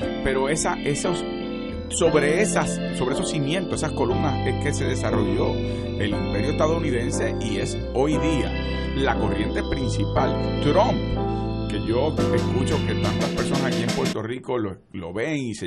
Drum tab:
SD |------------|------------|------------|------------|

SD |------------|------------|oo-o-ooooooo|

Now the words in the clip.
pero esa, esos sobre esas sobre esos cimientos, esas columnas es que se desarrolló el imperio estadounidense y es hoy día la corriente principal. Trump, que yo escucho que tantas personas aquí en Puerto Rico lo, lo ven y se